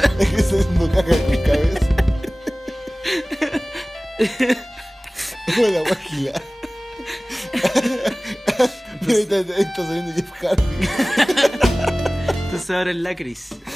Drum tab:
RD |------------------------|------------------------|------------------------|------------------------|
SD |------------o-----------|------------------------|------------------------|------------------------|
BD |o-o-o-o-o-o-o-o-o-o-oooo|------------------------|------------------------|------------------------|

RD |------------------------|x---x---x---x---x---x---|
SD |------------------------|------------o-----------|
BD |------------------------|o-----------o-----------|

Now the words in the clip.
que estoy haciendo caca con cabeza. Oh, la guajila. Mira, está- está saliendo Jeff Harvey. Entonces ahora es la Chris.